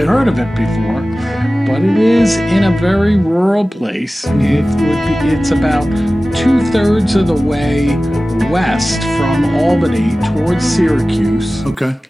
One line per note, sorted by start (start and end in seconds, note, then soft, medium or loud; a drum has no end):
0.00 0.49 A1 medium
0.00 0.11 A2 medium
0.00 0.64 E3 medium
0.00 0.15 B3 medium
0.00 0.13 E4 medium
0.10 1.15 A2 medium
0.10 2.14 A3 medium
0.10 1.18 A3 medium
0.10 2.15 B3 medium
0.10 2.15 E4 medium
0.10 2.20 E4 medium
0.14 0.20 A4 medium
0.21 2.19 B4 medium
0.53 0.89 A1 medium
0.64 1.67 E3 medium
0.89 1.37 E2 medium
1.16 2.18 A2 medium
1.16 1.45 B3 medium
1.41 1.89 A2 medium
1.41 3.79 B3 medium
1.41 1.84 C#4 medium
1.67 2.70 E3 medium
1.85 1.97 D4 medium
1.93 3.29 A3 medium
1.93 2.98 E4 loud
2.16 2.57 A1 loud
2.16 3.29 A2 medium
2.16 3.19 A3 medium
2.16 3.20 B3 medium
2.16 3.20 E4 medium
2.16 3.79 E4 medium
2.16 3.21 B4 medium
2.60 2.94 A1 loud
2.71 3.79 E3 medium
2.97 3.20 E2 medium
4.23 4.64 E1 loud
4.23 5.29 E2 medium
4.23 6.28 B3 medium
4.23 6.29 E4 medium
4.23 5.03 E4 medium
4.23 shaker medium
4.28 4.51 G#3 medium
4.28 6.30 G#4 medium
4.42 shaker soft
4.52 4.80 G#3 medium
4.52 5.56 B3 medium
4.67 5.01 E1 medium
4.67 shaker soft
4.78 5.82 E3 medium
4.78 5.22 E4 loud
4.78 shaker medium
4.93 shaker medium
5.03 5.51 G#1 medium
5.03 6.34 E4 medium
5.03 shaker soft
5.20 5.34 D4 medium
5.20 shaker soft
5.29 6.33 E2 medium
5.29 5.72 C#4 loud
5.29 shaker medium
5.45 shaker soft
5.55 6.03 B1 medium
5.55 6.59 B3 medium
5.55 shaker soft
5.71 5.77 B3 medium
5.71 shaker medium
5.81 6.84 E3 medium
5.81 6.26 G#3 medium
5.81 shaker medium
5.96 shaker medium
6.07 6.31 F#1 medium
6.07 shaker soft
6.22 6.34 B3 medium
6.22 shaker medium
6.31 6.71 E1 loud
6.31 7.35 E2 medium
6.31 7.84 B3 medium
6.31 6.62 B3 medium
6.31 7.85 E4 medium
6.31 7.10 E4 medium
6.31 7.86 G#4 medium
6.31 shaker medium
6.48 shaker soft
6.59 6.87 A3 medium
6.59 7.61 B3 medium
6.73 7.08 E1 loud
6.73 shaker soft
6.84 7.87 E3 medium
6.84 7.37 G#3 medium
6.84 shaker medium
7.00 shaker soft
7.10 7.58 G#1 medium
7.10 8.40 E4 medium
7.10 shaker soft
7.26 shaker soft
7.36 8.14 E2 medium
7.36 shaker medium
7.51 shaker medium
7.62 8.10 B1 medium
7.62 8.42 B3 medium
7.62 shaker medium
7.78 shaker medium
7.87 8.91 E3 medium
7.87 8.10 B3 medium
7.87 8.12 E4 medium
7.87 8.14 G#4 medium
7.87 shaker medium
8.03 shaker medium
8.12 8.77 A1 loud
8.12 8.38 A2 medium
8.12 10.16 B3 medium
8.12 10.17 E4 medium
8.12 10.18 A4 medium
8.12 shaker medium
8.29 shaker medium
8.39 9.42 A2 medium
8.39 8.52 A3 loud
8.39 9.17 E4 medium
8.39 shaker medium
8.55 shaker soft
8.65 8.90 A3 loud
8.65 9.69 B3 medium
8.80 9.14 A1 loud
8.80 shaker soft
8.91 9.94 E3 medium
8.91 9.36 E4 loud
8.91 shaker medium
9.07 shaker medium
9.17 9.69 A1 medium
9.17 10.47 E4 medium
9.17 shaker soft
9.33 9.46 D4 loud
9.33 shaker soft
9.43 10.45 A2 medium
9.43 9.85 C#4 loud
9.43 shaker medium
9.59 shaker medium
9.69 10.17 E2 medium
9.69 10.72 B3 medium
9.69 shaker medium
9.85 9.96 B3 medium
9.85 shaker medium
9.95 10.98 E3 medium
9.95 10.40 G#3 medium
9.95 shaker medium
10.10 shaker medium
10.19 10.45 G#1 medium
10.19 11.75 B3 medium
10.19 11.75 E4 medium
10.19 shaker soft
10.23 11.75 A5 medium
10.36 10.48 B3 medium
10.36 shaker soft
10.46 10.85 A1 loud
10.46 11.49 A2 medium
10.46 10.72 B3 loud
10.46 11.25 E4 medium
10.46 shaker medium
10.62 shaker soft
10.72 11.02 A3 medium
10.72 11.75 B3 medium
10.72 shaker soft
10.88 11.22 A1 medium
10.88 shaker soft
10.98 11.75 E3 medium
10.98 11.51 G#3 medium
10.98 shaker medium
11.14 shaker medium
11.24 11.72 A1 medium
11.24 11.75 E4 medium
11.24 shaker soft
11.40 shaker soft
11.50 11.75 A2 medium
11.50 shaker medium
11.66 shaker medium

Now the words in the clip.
Okay. heard of it before, but it is in a very rural place. Mm-hmm. It would be. It's about two thirds of the way west from Albany towards Syracuse, Okay.